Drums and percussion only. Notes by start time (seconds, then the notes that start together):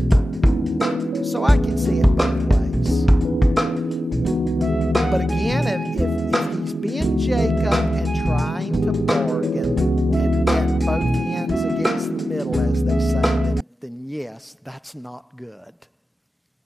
0.10 kick, closed hi-hat
0.33 closed hi-hat
0.43 kick, closed hi-hat
0.66 closed hi-hat
0.80 cross-stick, closed hi-hat
1.00 closed hi-hat
1.15 closed hi-hat
1.36 closed hi-hat
1.49 kick, closed hi-hat
1.70 closed hi-hat
1.85 closed hi-hat
2.04 kick, closed hi-hat
2.19 cross-stick, closed hi-hat
2.40 closed hi-hat
2.51 kick, closed hi-hat
2.73 closed hi-hat
2.85 closed hi-hat
3.08 kick, closed hi-hat
3.20 closed hi-hat
3.42 kick, closed hi-hat
3.56 cross-stick, closed hi-hat
3.76 closed hi-hat
3.91 closed hi-hat
4.12 closed hi-hat
4.26 closed hi-hat
4.46 closed hi-hat
4.61 closed hi-hat
4.81 closed hi-hat
4.94 cross-stick, closed hi-hat
5.16 closed hi-hat
5.29 closed hi-hat
5.49 closed hi-hat
5.62 closed hi-hat
5.85 closed hi-hat
5.97 closed hi-hat
6.18 closed hi-hat
6.32 cross-stick, closed hi-hat
6.52 closed hi-hat
6.66 closed hi-hat
6.88 closed hi-hat
7.02 closed hi-hat
7.22 closed hi-hat
7.37 closed hi-hat
7.57 closed hi-hat
7.71 cross-stick, closed hi-hat
7.92 closed hi-hat
8.05 closed hi-hat
8.25 closed hi-hat
8.38 closed hi-hat
8.61 closed hi-hat
8.73 closed hi-hat
8.94 closed hi-hat
9.08 cross-stick, closed hi-hat
9.27 closed hi-hat
9.43 closed hi-hat
9.63 closed hi-hat
9.77 closed hi-hat
9.97 closed hi-hat
10.12 closed hi-hat
10.32 closed hi-hat
10.47 cross-stick, closed hi-hat
10.68 closed hi-hat
10.80 closed hi-hat
11.00 closed hi-hat
11.13 closed hi-hat
11.37 closed hi-hat
11.49 closed hi-hat
11.69 closed hi-hat
11.84 cross-stick, closed hi-hat
12.03 closed hi-hat
12.19 closed hi-hat
12.39 closed hi-hat
12.53 closed hi-hat
12.74 closed hi-hat
12.89 closed hi-hat
13.09 closed hi-hat
13.23 cross-stick, closed hi-hat
13.44 closed hi-hat
13.56 closed hi-hat